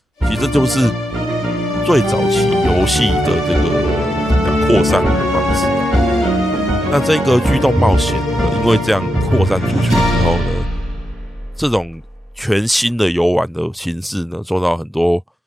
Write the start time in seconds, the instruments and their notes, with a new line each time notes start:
0.20 double bass section A#1, tuba A#1, french horn section D4, viola section A#4 F5, violin section D5, trumpet section D5, taiko
0.37 double bass section A#1, viola section F4 D5
0.52 double bass section A#1, tuba A#1, viola section D4 A#4
0.67 double bass section A#1, viola section A#4 F5
0.82 tuba A#1, double bass section A#1, viola section F4 D5
1.12 tuba A#1, double bass section A#1, french horn section D#4, viola section A#4 F5, violin section D#5, trumpet section D#5
1.28 double bass section A#1, viola section F4 D5
1.42 double bass section A#1, tuba A#1, cello section F3, french horn section D4, viola section A#4 F5, violin section D5, trumpet section D5
1.73 tuba A#1, double bass section A#1, cello section G3, viola section D4 A#4
1.89 double bass section A#1, viola section A#4 F5
2.03 double bass section A#1, tuba A#1, viola section F4 D5, french horn section G4, violin section G5, trumpet section G5
2.19 double bass section A#1, viola section D4 A#4
2.34 double bass section A#1, tuba A#1, viola section A#4 F5
2.49 double bass section A#1, viola section F4 D5
2.64 double bass section D2, tuba D2, cello section F#3, french horn section F#4, viola section A4 F#5, violin section F#5, trumpet section F#5, taiko
2.79 double bass section D2, viola section F#4 D5
2.94 tuba D2, double bass section D2, cello section D3, viola section D4 A4
3.09 double bass section D2, viola section A4 F#5, taiko
3.23 double bass section D2, tuba D2, viola section F#4 D5, violin section D5, trumpet section D5
3.27 french horn section D4
3.54 double bass section D2, tuba D2, viola section A4 F#5, taiko
3.68 double bass section D2, viola section F#4 D5
3.83 double bass section D2, tuba D2, cello section E3, french horn section A3, violin section A4, trumpet section A4, viola section A4 F#5
4.13 double bass section D2, tuba D2, cello section F#3, viola section D4 A4
4.29 double bass section D2, viola section A4 F#5, taiko
4.43 double bass section D2, tuba D2, cello section D3, viola section F#4 D5
4.58 double bass section D2, viola section D4 A4
4.73 double bass section D2, tuba D2, cello section E3, viola section A4 F#5
4.87 double bass section D2, viola section F#4 D5
5.03 double bass section F#1, tuba F#1, cello section F#3, french horn section C#4, viola section A#4 F#5, trumpet section C#5, violin section C#5, taiko
5.19 double bass section F#1, viola section F#4 C#5
5.33 double bass section F#1, tuba F#1, viola section C#4 A#4
5.48 double bass section F#1, viola section A#4 F#5, taiko
5.62 double bass section F#1, tuba F#1, cello section A#3, viola section F#4 C#5
5.92 double bass section F#1, tuba F#1, french horn section F4, viola section A#4 F#5, violin section F5, trumpet section F5, taiko
6.07 double bass section F#1, viola section F#4 C#5
6.22 tuba F#1, double bass section F#1, cello section F#3, french horn section D#4, viola section A#4 F#5, trumpet section D#5, violin section D#5
6.52 double bass section F#1, tuba F#1, cello section G#3, viola section C#4 A#4
6.68 double bass section F#1, viola section A#4 F#5, taiko
6.83 double bass section F#1, tuba F#1, cello section A#3, french horn section C#4, viola section F#4 C#5, trumpet section C#5, violin section C#5
6.97 double bass section F#1, viola section C#4 A#4
7.13 tuba F#1, double bass section F#1, viola section A#4 F#5
7.29 double bass section F#1, french horn section C4, viola section F#4 C#5, violin section C5, trumpet section C5
7.45 double bass section A#1, tuba A#1, cello section D3, french horn section A#3, violin section A#4, trumpet section A#4, viola section D5 F5, taiko, reverse cymbal
7.54 timpani A#2
7.61 double bass section A#1, timpani A#2, viola section A#4 D5
7.70 timpani A#2
7.76 tuba A#1, double bass section A#1, viola section F4 A#4, taiko low
7.85 timpani A#2
7.92 double bass section A#1, viola section D5 F5, taiko
8.07 double bass section A#1, tuba A#1, timpani A#2, viola section A#4 D5
8.31 timpani A#2
8.38 double bass section A#1, tuba A#1, timpani A#2, viola section D5 F5, taiko
8.46 timpani A#2
8.53 double bass section A#1, timpani A#2, viola section A#4 D5
8.60 timpani A#2
8.67 double bass section A#1, tuba A#1, timpani A#2, viola section D5 F5
8.76 timpani A#2
8.83 timpani A#2
8.91 timpani A#2
8.99 double bass section A#1, tuba A#1, timpani A#2, viola section F4 A#4
9.06 timpani A#2
9.13 double bass section A#1, timpani A#2, viola section D5 F5, taiko
9.21 timpani A#2
9.29 tuba A#1, double bass section A#1, timpani A#2, viola section A#4 D5, taiko low
9.36 timpani A#2
9.44 double bass section A#1, timpani A#2, viola section F4 A#4
9.52 timpani A#2
9.59 double bass section A#1, tuba A#1, timpani A#2, viola section D5 F5
9.66 timpani A#2
9.75 double bass section A#1, timpani A#2, viola section A#4 D5
9.82 timpani A#2
9.92 tuba A#1, double bass section A#1, timpani A#2, cello section A#2, french horn section A#3, trumpet section A#4, viola section A#4 D5, violin section A#5, concert bass drum, crash, sub drop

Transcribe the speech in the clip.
其实这就是最早期游戏的这个怎么讲扩散的方式啊。那这个巨动冒险呢，因为这样扩散出去之后呢，这种全新的游玩的形式呢，受到很多